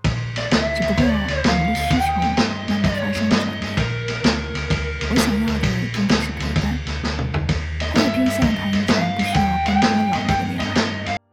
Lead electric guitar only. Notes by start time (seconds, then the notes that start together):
0.38 D5
0.53 E5
1.00 D5
1.46 F5
1.92 G5
2.38 D#5
2.85 C#5
3.31 D#5
3.79 A#4
4.24 A#4
7.81 D#5
7.98 E5
8.45 D#5
8.91 F5
9.33 F#5 G5
9.66 G5
10.14 D#5
10.29 G5
10.59 D#5
11.07 F5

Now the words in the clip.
只不过我们的需求慢慢发生了转变，我想要的更多是陪伴。他也偏向谈一场不需要奔波劳累的恋爱，